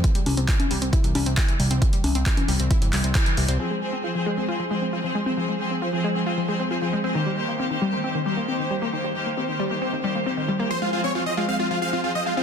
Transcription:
<<
  \new Staff \with { instrumentName = "Supersaw synth" } { \time 4/4 \key f \minor \tempo 4 = 135 r1 | r1 | r1 | r1 |
r1 | r1 | c''16 f'16 f'16 des''16 f'16 ees''16 f'16 f''16 f'16 f'16 f''16 f'16 f'16 ees''16 f'16 f'16 | }
  \new Staff \with { instrumentName = "String section" } { \time 4/4 \key f \minor r1 | r1 | <f c' aes' c''>8 <f c' aes' c''>8 <f c' aes' c''>16 <f c' aes' c''>8 <f c' aes' c''>16 <f c' aes' c''>8 <f c' aes' c''>8 <f c' aes' c''>16 <f c' aes' c''>8 <f c' aes' c''>16 | <f c' aes' c''>8 <f c' aes' c''>8 <f c' aes' c''>16 <f c' aes' c''>8 <f c' aes' c''>16 <f c' aes' c''>8 <f c' aes' c''>8 <f c' aes' c''>16 <f c' aes' c''>8 <f c' aes' c''>16 |
<ees bes g' c''>8 <ees bes g' c''>8 <ees bes g' c''>16 <ees bes g' c''>8 <ees bes g' c''>16 <ees bes g' c''>8 <ees bes g' c''>8 <ees bes g' c''>16 <ees bes g' c''>8 <ees bes g' c''>16 | <ees bes g' c''>8 <ees bes g' c''>8 <ees bes g' c''>16 <ees bes g' c''>8 <ees bes g' c''>16 <ees bes g' c''>8 <ees bes g' c''>8 <ees bes g' c''>16 <ees bes g' c''>8 <ees bes g' c''>16 | <f c' aes' c''>8 <f c' aes' c''>8 <f c' aes' c''>16 <f c' aes' c''>8 <f c' aes' c''>16 <f c' aes' c''>8 <f c' aes' c''>8 <f c' aes' c''>16 <f c' aes' c''>8 <f c' aes' c''>16 | }
  \new Staff \with { instrumentName = "Synth arpeggio sound" } { \clef bass \time 4/4 \key f \minor e16 g16 r16 c'16 e'16 e16 g16 c'16 e'16 e16 g16 c'16 e'16 e16 g16 c'16 | e16 g16 r16 c'16 e'16 e16 g16 c'16 e'16 e16 g16 c'16 e'16 e16 g16 c'16 | f16 aes16 r16 c'16 f'16 f16 aes16 c'16 f'16 f16 aes16 c'16 f'16 f16 aes16 c'16 | f16 aes16 r16 c'16 f'16 f16 aes16 c'16 f'16 f16 aes16 c'16 f'16 f16 aes16 c'16 |
ees16 g16 r16 bes16 c'16 ees16 g16 bes16 c'16 ees16 g16 bes16 c'16 ees16 g16 bes16 | ees16 g16 r16 bes16 c'16 ees16 g16 bes16 c'16 ees16 g16 bes16 c'16 ees16 g16 bes16 | f16 aes16 r16 c'16 f'16 f16 aes16 c'16 f'16 f16 f'16 c'16 f'16 f16 aes16 c'16 | }
  \new Staff \with { instrumentName = "Analog synth bass" } { \clef bass \time 4/4 \key f \minor r8 c,16 c,16 r8 c,16 c,16 r16 c,16 c,16 c,16 r8 c,16 c,16 | r8 c,16 c,16 r8 c,16 c,16 r16 g,,16 c,16 c,16 r8 c,16 c,16 | r1 | r1 |
r1 | r1 | r1 | }
  \new DrumStaff \with { instrumentName = "Drums" } \drummode { \time 4/4 <hh bd>16 hh16 <cgho hho>16 hh16 <hc hh bd>16 <cgho hh>16 hho16 hh16 <hh bd>16 hh16 <cgho hho>16 hh16 <hc hh bd>16 hh16 hho16 hh16 | <hh bd>16 hh16 <cgho hho>16 hh16 <hc hh bd>16 <cgho hh>16 hho16 hh16 <hh bd>16 hh16 <hc hho>16 hh16 <hc hh bd>16 hh16 hho16 hh16 | r4 r4 r4 r4 | r4 r4 r4 r4 |
r4 r4 r4 r4 | r4 r4 r4 r4 | r4 r4 r4 r4 | }
>>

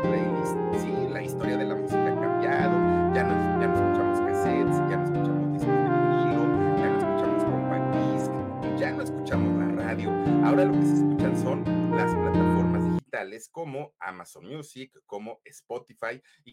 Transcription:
<<
  \new Staff \with { instrumentName = "Flugelhorn" } { \time 4/4 \key g \phrygian \tempo 4 = 129 c''8 bes'8 aes'8 g'4 r4. | g'8 f'4 f'4 g'4 f'8~ | f'4 g'8 f'2 r8 | g'8 f'4 f'8 g'4 e'4 |
c'2. r4 | r4. g'8 f'8 g'8 r4 | r4. bes'8 aes'8 bes'8 r4 | }
  \new Staff \with { instrumentName = "Nylon-string guitar" } { \clef bass \time 4/4 \key g \phrygian << { <aes ees' g'>4. <aes ees' g'>4. <aes ees' g'>4 | <f aes ees'>4. <f aes ees'>4. <f aes ees'>4 | <f b d'>4 r8 <f b d'>4. <f b d'>8 r8 | <ees bes d'>4. <ees bes d'>4 <g des' e'>4 <g bes ees'>8~ |
<g bes ees'>4 <g bes ees'>4 r8 <g bes ees'>4. | <f bes d'>4 <f bes d'>4 <f bes d'>8 r8 <f bes d'>8 r8 | <f aes ees'>4 <f aes ees'>4 r8 <f aes ees'>4. | } \\ { f2 c2 | bes,2 f,2 | g,2 d2 | c2 g,4 r4 |
c2 g,2 | g,2 d2 | bes,2 f,2 | } >> }
>>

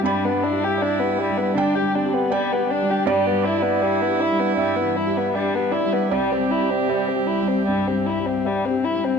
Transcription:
<<
  \new Staff \with { instrumentName = "Ambient pad" } { \time 4/4 \key c \major \tempo 4 = 79 <g g' d''>1 | <g g' e''>1~ | <g g' e''>1 | }
  \new Staff \with { instrumentName = "Felt piano" } { \time 4/4 \key c \major << { b''2 g''4 g''4 | d''2 e''4. d''8 | d''4 c''2 r4 | } \\ { \tuplet 3/2 { g,8 g8 g'8 d''8 g'8 g8 d8 g8 g'8 d''8 g'8 g8 } | \tuplet 3/2 { g,8 g8 g'8 e''8 g'8 g8 g,8 e8 g'8 e''8 g'8 g8 } | \tuplet 3/2 { c,8 g8 g'8 e''8 g'8 g8 g,8 g8 g'8 e''8 g'8 g8 } | } >> }
  \new Staff \with { instrumentName = "Cello" } { \time 4/4 \key c \major d'8 e'4. d'8 c'8 b8 d'8 | g'8 e'2~ e'8 d'8 e'8 | g'2.~ g'8 r8 | }
  \new Staff \with { instrumentName = "Violin" } { \time 4/4 \key c \major g16 b16 d'16 g'16 d'16 b16 g16 b16 d'16 g'16 d'16 b16 g16 b16 d'16 g'16 | g16 b16 e'16 b16 g16 b16 e'16 b16 g16 b16 e'16 b16 g16 b16 e'16 b16 | g16 c'16 e'16 c'16 g16 c'16 e'16 c'16 g16 c'16 e'16 c'16 g16 c'16 e'16 c'16 | }
>>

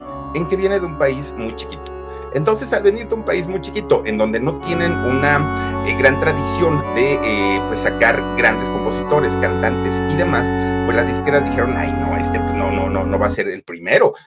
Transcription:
<<
  \new Staff \with { instrumentName = "Pipe organ" } { \time 4/4 \key fis \minor \tempo 4 = 54 << { cis''2. r4 | <fis'' cis''' fis'''>4 <cis'' a'' cis'''>4 <d'' b'' d'''>8 <b' fis'' b''>4. | <a' fis'' a''>2 <gis' eis'' gis''>4. r8 | } \\ { cis16 fis'16 cis'16 d'16 fis'16 a'16 fis'16 a'16 cis16 eis'16 cis'16 d'16 eis'16 gis'16 eis'16 gis'16 | <fis, a cis' fis'>2 <fis, fis d' fis'>2 | <fis, fis cis' fis'>2 <eis, gis b cis'>2 | } >> }
  \new Staff \with { instrumentName = "Pipe organ" } { \clef bass \time 4/4 \key fis \minor cis,2 cis,2 | fis,,2 fis,,2 | fis,,2 eis,,2 | }
>>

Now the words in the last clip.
En que viene de un país muy chiquito entonces, al venir de un país muy chiquito, en donde no tienen una eh, gran tradición de eh, pues sacar grandes compositores, cantantes y demás, pues las disqueras dijeron, ay, no, este pues, no, no, no, no va a ser el primero.